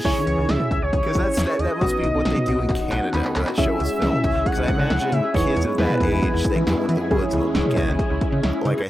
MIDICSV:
0, 0, Header, 1, 7, 480
1, 0, Start_track
1, 0, Key_signature, 4, "minor"
1, 0, Tempo, 441176
1, 54, Time_signature, 4, 2, 24, 8
1, 9606, End_track
2, 0, Start_track
2, 0, Title_t, "Analog synth lead"
2, 0, Program_c, 0, 81
2, 55, Note_on_c, 0, 73, 107
2, 535, Note_on_c, 0, 76, 109
2, 551, Note_off_c, 0, 73, 0
2, 894, Note_on_c, 0, 73, 105
2, 910, Note_off_c, 0, 76, 0
2, 1734, Note_on_c, 0, 75, 112
2, 1750, Note_off_c, 0, 73, 0
2, 3654, Note_off_c, 0, 75, 0
2, 3894, Note_on_c, 0, 76, 119
2, 4854, Note_on_c, 0, 78, 115
2, 4870, Note_off_c, 0, 76, 0
2, 5574, Note_on_c, 0, 76, 102
2, 5590, Note_off_c, 0, 78, 0
2, 5807, Note_off_c, 0, 76, 0
2, 5813, Note_on_c, 0, 73, 105
2, 6260, Note_off_c, 0, 73, 0
2, 6295, Note_on_c, 0, 71, 85
2, 7211, Note_off_c, 0, 71, 0
2, 9606, End_track
3, 0, Start_track
3, 0, Title_t, "Harp"
3, 0, Program_c, 1, 46
3, 0, Note_on_c, 1, 64, 71
3, 0, Note_on_c, 1, 68, 70
3, 54, Note_on_c, 1, 61, 91
3, 529, Note_off_c, 1, 64, 0
3, 533, Note_on_c, 1, 64, 78
3, 769, Note_off_c, 1, 68, 0
3, 773, Note_on_c, 1, 68, 74
3, 1009, Note_off_c, 1, 68, 0
3, 1014, Note_on_c, 1, 68, 86
3, 1129, Note_off_c, 1, 64, 0
3, 1133, Note_on_c, 1, 64, 73
3, 1369, Note_off_c, 1, 61, 0
3, 1373, Note_on_c, 1, 61, 74
3, 1490, Note_off_c, 1, 64, 0
3, 1494, Note_on_c, 1, 64, 84
3, 1609, Note_off_c, 1, 64, 0
3, 1614, Note_on_c, 1, 64, 72
3, 1849, Note_off_c, 1, 68, 0
3, 1854, Note_on_c, 1, 68, 71
3, 1969, Note_off_c, 1, 61, 0
3, 1973, Note_on_c, 1, 61, 89
3, 2453, Note_on_c, 1, 63, 77
3, 2518, Note_off_c, 1, 64, 0
3, 2694, Note_on_c, 1, 66, 73
3, 2930, Note_off_c, 1, 66, 0
3, 2934, Note_on_c, 1, 66, 82
3, 3050, Note_off_c, 1, 63, 0
3, 3054, Note_on_c, 1, 63, 68
3, 3289, Note_off_c, 1, 61, 0
3, 3294, Note_on_c, 1, 61, 72
3, 3409, Note_off_c, 1, 63, 0
3, 3414, Note_on_c, 1, 63, 80
3, 3529, Note_off_c, 1, 63, 0
3, 3534, Note_on_c, 1, 63, 72
3, 3769, Note_off_c, 1, 66, 0
3, 3773, Note_on_c, 1, 66, 71
3, 3889, Note_off_c, 1, 61, 0
3, 3894, Note_on_c, 1, 61, 88
3, 4328, Note_off_c, 1, 68, 0
3, 4374, Note_on_c, 1, 64, 76
3, 4440, Note_off_c, 1, 63, 0
3, 4614, Note_on_c, 1, 68, 75
3, 4850, Note_off_c, 1, 68, 0
3, 4855, Note_on_c, 1, 68, 82
3, 4970, Note_off_c, 1, 64, 0
3, 4975, Note_on_c, 1, 64, 75
3, 5210, Note_off_c, 1, 61, 0
3, 5214, Note_on_c, 1, 61, 73
3, 5330, Note_off_c, 1, 64, 0
3, 5335, Note_on_c, 1, 64, 85
3, 5450, Note_off_c, 1, 64, 0
3, 5454, Note_on_c, 1, 64, 71
3, 5690, Note_off_c, 1, 68, 0
3, 5694, Note_on_c, 1, 68, 73
3, 5815, Note_on_c, 1, 63, 89
3, 5880, Note_off_c, 1, 64, 0
3, 6295, Note_on_c, 1, 64, 81
3, 6360, Note_off_c, 1, 63, 0
3, 6425, Note_off_c, 1, 66, 0
3, 6530, Note_off_c, 1, 68, 0
3, 6535, Note_on_c, 1, 68, 80
3, 6770, Note_off_c, 1, 68, 0
3, 6774, Note_on_c, 1, 68, 86
3, 6890, Note_off_c, 1, 64, 0
3, 6895, Note_on_c, 1, 64, 72
3, 7130, Note_off_c, 1, 61, 0
3, 7134, Note_on_c, 1, 61, 73
3, 7250, Note_off_c, 1, 64, 0
3, 7254, Note_on_c, 1, 64, 86
3, 7370, Note_off_c, 1, 64, 0
3, 7375, Note_on_c, 1, 64, 72
3, 7610, Note_off_c, 1, 68, 0
3, 7614, Note_on_c, 1, 68, 76
3, 7730, Note_off_c, 1, 61, 0
3, 7734, Note_on_c, 1, 61, 93
3, 8209, Note_off_c, 1, 64, 0
3, 8214, Note_on_c, 1, 64, 78
3, 8450, Note_off_c, 1, 68, 0
3, 8454, Note_on_c, 1, 68, 81
3, 8690, Note_off_c, 1, 68, 0
3, 8694, Note_on_c, 1, 68, 87
3, 8810, Note_off_c, 1, 64, 0
3, 8814, Note_on_c, 1, 64, 75
3, 9050, Note_off_c, 1, 61, 0
3, 9054, Note_on_c, 1, 61, 74
3, 9170, Note_off_c, 1, 64, 0
3, 9174, Note_on_c, 1, 64, 85
3, 9290, Note_off_c, 1, 64, 0
3, 9294, Note_on_c, 1, 64, 74
3, 9530, Note_off_c, 1, 68, 0
3, 9535, Note_on_c, 1, 68, 76
3, 9606, Note_off_c, 1, 61, 0
3, 9606, Note_off_c, 1, 64, 0
3, 9606, Note_off_c, 1, 68, 0
3, 9606, End_track
4, 0, Start_track
4, 0, Title_t, "Synth keys"
4, 0, Program_c, 2, 88
4, 54, Note_on_c, 2, 61, 65
4, 54, Note_on_c, 2, 64, 59
4, 54, Note_on_c, 2, 68, 72
4, 1935, Note_off_c, 2, 61, 0
4, 1935, Note_off_c, 2, 64, 0
4, 1935, Note_off_c, 2, 68, 0
4, 1974, Note_on_c, 2, 59, 65
4, 1974, Note_on_c, 2, 63, 58
4, 1974, Note_on_c, 2, 66, 69
4, 3173, Note_on_c, 2, 78, 69
4, 3397, Note_off_c, 2, 78, 0
4, 3414, Note_on_c, 2, 83, 67
4, 3856, Note_off_c, 2, 59, 0
4, 3856, Note_off_c, 2, 63, 0
4, 3856, Note_off_c, 2, 66, 0
4, 3860, Note_off_c, 2, 83, 0
4, 3894, Note_on_c, 2, 61, 65
4, 3894, Note_on_c, 2, 64, 60
4, 3894, Note_on_c, 2, 68, 70
4, 5776, Note_off_c, 2, 61, 0
4, 5776, Note_off_c, 2, 64, 0
4, 5776, Note_off_c, 2, 68, 0
4, 5813, Note_on_c, 2, 68, 72
4, 5814, Note_on_c, 2, 59, 64
4, 5814, Note_on_c, 2, 64, 59
4, 7695, Note_off_c, 2, 59, 0
4, 7695, Note_off_c, 2, 64, 0
4, 7695, Note_off_c, 2, 68, 0
4, 7734, Note_on_c, 2, 61, 79
4, 7734, Note_on_c, 2, 64, 75
4, 7734, Note_on_c, 2, 68, 89
4, 9606, Note_off_c, 2, 61, 0
4, 9606, Note_off_c, 2, 64, 0
4, 9606, Note_off_c, 2, 68, 0
4, 9606, End_track
5, 0, Start_track
5, 0, Title_t, "String machine"
5, 0, Program_c, 3, 50
5, 3893, Note_on_c, 3, 61, 70
5, 3893, Note_on_c, 3, 64, 86
5, 3894, Note_on_c, 3, 56, 80
5, 5795, Note_off_c, 3, 56, 0
5, 5795, Note_off_c, 3, 61, 0
5, 5813, Note_on_c, 3, 56, 81
5, 5814, Note_on_c, 3, 59, 71
5, 7715, Note_off_c, 3, 59, 0
5, 7735, Note_on_c, 3, 61, 73
5, 9606, Note_off_c, 3, 56, 0
5, 9606, Note_off_c, 3, 61, 0
5, 9606, Note_off_c, 3, 64, 0
5, 9606, End_track
6, 0, Start_track
6, 0, Title_t, "FM bass"
6, 0, Program_c, 4, 39
6, 53, Note_on_c, 4, 37, 104
6, 146, Note_off_c, 4, 37, 0
6, 294, Note_on_c, 4, 37, 92
6, 386, Note_off_c, 4, 37, 0
6, 413, Note_on_c, 4, 37, 98
6, 505, Note_off_c, 4, 37, 0
6, 534, Note_on_c, 4, 37, 101
6, 626, Note_off_c, 4, 37, 0
6, 773, Note_on_c, 4, 37, 100
6, 866, Note_off_c, 4, 37, 0
6, 893, Note_on_c, 4, 37, 99
6, 986, Note_off_c, 4, 37, 0
6, 1012, Note_on_c, 4, 37, 101
6, 1105, Note_off_c, 4, 37, 0
6, 1255, Note_on_c, 4, 37, 93
6, 1347, Note_off_c, 4, 37, 0
6, 1493, Note_on_c, 4, 40, 94
6, 1586, Note_off_c, 4, 40, 0
6, 1733, Note_on_c, 4, 39, 87
6, 1825, Note_off_c, 4, 39, 0
6, 1974, Note_on_c, 4, 35, 104
6, 2066, Note_off_c, 4, 35, 0
6, 2214, Note_on_c, 4, 35, 96
6, 2306, Note_off_c, 4, 35, 0
6, 2335, Note_on_c, 4, 35, 88
6, 2426, Note_off_c, 4, 35, 0
6, 2454, Note_on_c, 4, 35, 99
6, 2546, Note_off_c, 4, 35, 0
6, 2694, Note_on_c, 4, 35, 104
6, 2786, Note_off_c, 4, 35, 0
6, 2814, Note_on_c, 4, 35, 100
6, 2906, Note_off_c, 4, 35, 0
6, 2932, Note_on_c, 4, 35, 99
6, 3025, Note_off_c, 4, 35, 0
6, 3174, Note_on_c, 4, 35, 102
6, 3266, Note_off_c, 4, 35, 0
6, 3413, Note_on_c, 4, 39, 99
6, 3506, Note_off_c, 4, 39, 0
6, 3654, Note_on_c, 4, 37, 81
6, 3746, Note_off_c, 4, 37, 0
6, 3894, Note_on_c, 4, 37, 106
6, 3986, Note_off_c, 4, 37, 0
6, 4135, Note_on_c, 4, 37, 97
6, 4227, Note_off_c, 4, 37, 0
6, 4374, Note_on_c, 4, 37, 104
6, 4466, Note_off_c, 4, 37, 0
6, 4613, Note_on_c, 4, 37, 98
6, 4706, Note_off_c, 4, 37, 0
6, 4734, Note_on_c, 4, 37, 101
6, 4826, Note_off_c, 4, 37, 0
6, 4974, Note_on_c, 4, 37, 96
6, 5066, Note_off_c, 4, 37, 0
6, 5214, Note_on_c, 4, 49, 99
6, 5306, Note_off_c, 4, 49, 0
6, 5334, Note_on_c, 4, 37, 115
6, 5426, Note_off_c, 4, 37, 0
6, 5574, Note_on_c, 4, 49, 102
6, 5666, Note_off_c, 4, 49, 0
6, 5814, Note_on_c, 4, 40, 107
6, 5906, Note_off_c, 4, 40, 0
6, 6054, Note_on_c, 4, 40, 97
6, 6146, Note_off_c, 4, 40, 0
6, 6294, Note_on_c, 4, 40, 103
6, 6386, Note_off_c, 4, 40, 0
6, 6533, Note_on_c, 4, 40, 100
6, 6626, Note_off_c, 4, 40, 0
6, 6654, Note_on_c, 4, 40, 100
6, 6746, Note_off_c, 4, 40, 0
6, 6894, Note_on_c, 4, 40, 99
6, 6986, Note_off_c, 4, 40, 0
6, 7135, Note_on_c, 4, 52, 95
6, 7227, Note_off_c, 4, 52, 0
6, 7254, Note_on_c, 4, 40, 100
6, 7346, Note_off_c, 4, 40, 0
6, 7494, Note_on_c, 4, 52, 99
6, 7586, Note_off_c, 4, 52, 0
6, 7734, Note_on_c, 4, 37, 110
6, 7826, Note_off_c, 4, 37, 0
6, 7974, Note_on_c, 4, 37, 110
6, 8066, Note_off_c, 4, 37, 0
6, 8214, Note_on_c, 4, 37, 101
6, 8306, Note_off_c, 4, 37, 0
6, 8453, Note_on_c, 4, 37, 102
6, 8546, Note_off_c, 4, 37, 0
6, 8574, Note_on_c, 4, 37, 102
6, 8666, Note_off_c, 4, 37, 0
6, 8814, Note_on_c, 4, 37, 94
6, 8906, Note_off_c, 4, 37, 0
6, 9054, Note_on_c, 4, 49, 98
6, 9146, Note_off_c, 4, 49, 0
6, 9174, Note_on_c, 4, 37, 103
6, 9266, Note_off_c, 4, 37, 0
6, 9414, Note_on_c, 4, 49, 101
6, 9506, Note_off_c, 4, 49, 0
6, 9606, End_track
7, 0, Start_track
7, 0, Title_t, "Drums"
7, 53, Note_on_c, 9, 42, 67
7, 54, Note_on_c, 9, 36, 107
7, 162, Note_off_c, 9, 42, 0
7, 163, Note_off_c, 9, 36, 0
7, 295, Note_on_c, 9, 42, 68
7, 404, Note_off_c, 9, 42, 0
7, 532, Note_on_c, 9, 38, 112
7, 534, Note_on_c, 9, 42, 72
7, 641, Note_off_c, 9, 38, 0
7, 643, Note_off_c, 9, 42, 0
7, 652, Note_on_c, 9, 45, 93
7, 761, Note_off_c, 9, 45, 0
7, 773, Note_on_c, 9, 36, 88
7, 777, Note_on_c, 9, 42, 63
7, 882, Note_off_c, 9, 36, 0
7, 886, Note_off_c, 9, 42, 0
7, 1012, Note_on_c, 9, 36, 95
7, 1015, Note_on_c, 9, 42, 73
7, 1121, Note_off_c, 9, 36, 0
7, 1124, Note_off_c, 9, 42, 0
7, 1254, Note_on_c, 9, 42, 76
7, 1255, Note_on_c, 9, 36, 104
7, 1363, Note_off_c, 9, 42, 0
7, 1364, Note_off_c, 9, 36, 0
7, 1495, Note_on_c, 9, 38, 104
7, 1495, Note_on_c, 9, 42, 72
7, 1603, Note_off_c, 9, 42, 0
7, 1604, Note_off_c, 9, 38, 0
7, 1734, Note_on_c, 9, 42, 67
7, 1842, Note_off_c, 9, 42, 0
7, 1974, Note_on_c, 9, 36, 109
7, 1974, Note_on_c, 9, 42, 68
7, 2083, Note_off_c, 9, 36, 0
7, 2083, Note_off_c, 9, 42, 0
7, 2217, Note_on_c, 9, 42, 67
7, 2325, Note_off_c, 9, 42, 0
7, 2453, Note_on_c, 9, 38, 111
7, 2455, Note_on_c, 9, 42, 76
7, 2562, Note_off_c, 9, 38, 0
7, 2564, Note_off_c, 9, 42, 0
7, 2574, Note_on_c, 9, 45, 92
7, 2682, Note_off_c, 9, 45, 0
7, 2698, Note_on_c, 9, 42, 65
7, 2807, Note_off_c, 9, 42, 0
7, 2932, Note_on_c, 9, 36, 94
7, 2934, Note_on_c, 9, 39, 54
7, 2935, Note_on_c, 9, 42, 74
7, 3041, Note_off_c, 9, 36, 0
7, 3043, Note_off_c, 9, 39, 0
7, 3044, Note_off_c, 9, 42, 0
7, 3174, Note_on_c, 9, 42, 75
7, 3175, Note_on_c, 9, 39, 69
7, 3283, Note_off_c, 9, 39, 0
7, 3283, Note_off_c, 9, 42, 0
7, 3414, Note_on_c, 9, 39, 72
7, 3415, Note_on_c, 9, 42, 72
7, 3523, Note_off_c, 9, 39, 0
7, 3523, Note_off_c, 9, 42, 0
7, 3535, Note_on_c, 9, 39, 72
7, 3643, Note_off_c, 9, 39, 0
7, 3653, Note_on_c, 9, 42, 69
7, 3654, Note_on_c, 9, 39, 93
7, 3762, Note_off_c, 9, 42, 0
7, 3763, Note_off_c, 9, 39, 0
7, 3774, Note_on_c, 9, 39, 84
7, 3883, Note_off_c, 9, 39, 0
7, 3894, Note_on_c, 9, 36, 110
7, 3894, Note_on_c, 9, 42, 67
7, 4003, Note_off_c, 9, 36, 0
7, 4003, Note_off_c, 9, 42, 0
7, 4136, Note_on_c, 9, 42, 68
7, 4245, Note_off_c, 9, 42, 0
7, 4373, Note_on_c, 9, 38, 113
7, 4375, Note_on_c, 9, 42, 77
7, 4482, Note_off_c, 9, 38, 0
7, 4483, Note_off_c, 9, 42, 0
7, 4493, Note_on_c, 9, 45, 96
7, 4602, Note_off_c, 9, 45, 0
7, 4613, Note_on_c, 9, 36, 89
7, 4618, Note_on_c, 9, 42, 65
7, 4722, Note_off_c, 9, 36, 0
7, 4726, Note_off_c, 9, 42, 0
7, 4852, Note_on_c, 9, 36, 91
7, 4855, Note_on_c, 9, 42, 75
7, 4961, Note_off_c, 9, 36, 0
7, 4964, Note_off_c, 9, 42, 0
7, 5094, Note_on_c, 9, 42, 76
7, 5095, Note_on_c, 9, 36, 106
7, 5203, Note_off_c, 9, 42, 0
7, 5204, Note_off_c, 9, 36, 0
7, 5334, Note_on_c, 9, 38, 107
7, 5334, Note_on_c, 9, 42, 73
7, 5443, Note_off_c, 9, 38, 0
7, 5443, Note_off_c, 9, 42, 0
7, 5573, Note_on_c, 9, 42, 68
7, 5682, Note_off_c, 9, 42, 0
7, 5814, Note_on_c, 9, 36, 111
7, 5814, Note_on_c, 9, 42, 67
7, 5922, Note_off_c, 9, 42, 0
7, 5923, Note_off_c, 9, 36, 0
7, 6055, Note_on_c, 9, 42, 73
7, 6164, Note_off_c, 9, 42, 0
7, 6291, Note_on_c, 9, 38, 114
7, 6293, Note_on_c, 9, 42, 73
7, 6400, Note_off_c, 9, 38, 0
7, 6402, Note_off_c, 9, 42, 0
7, 6412, Note_on_c, 9, 45, 100
7, 6521, Note_off_c, 9, 45, 0
7, 6533, Note_on_c, 9, 36, 90
7, 6537, Note_on_c, 9, 42, 70
7, 6642, Note_off_c, 9, 36, 0
7, 6646, Note_off_c, 9, 42, 0
7, 6772, Note_on_c, 9, 36, 98
7, 6774, Note_on_c, 9, 42, 76
7, 6881, Note_off_c, 9, 36, 0
7, 6883, Note_off_c, 9, 42, 0
7, 7014, Note_on_c, 9, 42, 76
7, 7015, Note_on_c, 9, 36, 105
7, 7123, Note_off_c, 9, 42, 0
7, 7124, Note_off_c, 9, 36, 0
7, 7255, Note_on_c, 9, 42, 75
7, 7256, Note_on_c, 9, 38, 111
7, 7364, Note_off_c, 9, 38, 0
7, 7364, Note_off_c, 9, 42, 0
7, 7494, Note_on_c, 9, 42, 67
7, 7603, Note_off_c, 9, 42, 0
7, 7734, Note_on_c, 9, 36, 111
7, 7734, Note_on_c, 9, 42, 67
7, 7843, Note_off_c, 9, 36, 0
7, 7843, Note_off_c, 9, 42, 0
7, 7976, Note_on_c, 9, 42, 72
7, 8085, Note_off_c, 9, 42, 0
7, 8213, Note_on_c, 9, 38, 116
7, 8214, Note_on_c, 9, 42, 79
7, 8321, Note_off_c, 9, 38, 0
7, 8323, Note_off_c, 9, 42, 0
7, 8333, Note_on_c, 9, 45, 99
7, 8441, Note_off_c, 9, 45, 0
7, 8453, Note_on_c, 9, 36, 88
7, 8458, Note_on_c, 9, 42, 69
7, 8562, Note_off_c, 9, 36, 0
7, 8566, Note_off_c, 9, 42, 0
7, 8692, Note_on_c, 9, 36, 98
7, 8696, Note_on_c, 9, 42, 74
7, 8801, Note_off_c, 9, 36, 0
7, 8804, Note_off_c, 9, 42, 0
7, 8934, Note_on_c, 9, 42, 78
7, 8935, Note_on_c, 9, 36, 104
7, 9043, Note_off_c, 9, 42, 0
7, 9044, Note_off_c, 9, 36, 0
7, 9175, Note_on_c, 9, 38, 105
7, 9175, Note_on_c, 9, 42, 75
7, 9283, Note_off_c, 9, 42, 0
7, 9284, Note_off_c, 9, 38, 0
7, 9413, Note_on_c, 9, 42, 68
7, 9522, Note_off_c, 9, 42, 0
7, 9606, End_track
0, 0, End_of_file